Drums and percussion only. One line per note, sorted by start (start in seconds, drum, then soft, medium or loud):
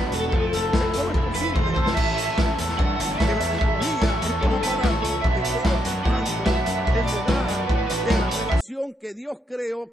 0.12 closed hi-hat medium
0.32 kick loud
0.53 closed hi-hat medium
0.73 kick loud
0.73 snare loud
0.94 closed hi-hat medium
1.14 kick loud
1.34 closed hi-hat medium
1.55 kick loud
1.55 high tom medium
1.76 kick medium
1.86 snare medium
1.97 kick loud
1.97 crash loud
2.18 closed hi-hat medium
2.38 kick loud
2.38 snare loud
2.59 closed hi-hat medium
2.69 snare soft
2.79 kick loud
3.00 closed hi-hat medium
3.20 kick loud
3.20 snare loud
3.41 closed hi-hat loud
3.52 snare soft
3.61 kick loud
3.82 closed hi-hat medium
4.02 kick loud
4.02 snare loud
4.22 closed hi-hat loud
4.43 kick loud
4.63 closed hi-hat medium
4.84 kick loud
4.84 snare loud
5.05 closed hi-hat loud
5.24 kick loud
5.45 closed hi-hat medium
5.65 kick loud
5.65 snare loud
5.85 closed hi-hat medium
6.05 kick loud
6.25 closed hi-hat medium
6.46 kick loud
6.46 snare loud
6.66 closed hi-hat medium
6.87 kick loud
7.07 closed hi-hat medium
7.28 kick loud
7.28 snare loud
7.48 closed hi-hat medium
7.69 kick loud
7.90 closed hi-hat medium
8.10 kick loud
8.10 snare loud
8.31 closed hi-hat loud
8.52 kick loud